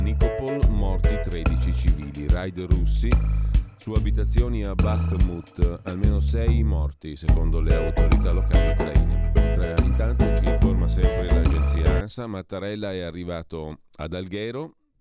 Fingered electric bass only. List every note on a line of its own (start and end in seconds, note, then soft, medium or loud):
0.00 0.18 C#2 medium
0.63 1.42 E1 loud
1.47 1.85 B1 medium
2.72 3.10 G#1 medium
3.13 3.52 G#1 medium
3.97 4.76 A1 loud
4.80 5.18 E2 medium
6.05 6.43 C#2 loud
6.47 6.85 C#2 loud
7.29 7.93 E1 loud
7.98 8.12 F#1 medium
8.13 8.51 G#1 medium
8.54 8.78 F#1 medium
8.96 9.35 E1 loud
9.38 9.62 G#1 medium
9.79 10.18 B1 medium
10.21 10.59 G#1 medium
10.63 11.26 A1 loud
11.31 11.45 B1 medium
11.46 11.84 C#2 medium
11.88 12.01 B1 medium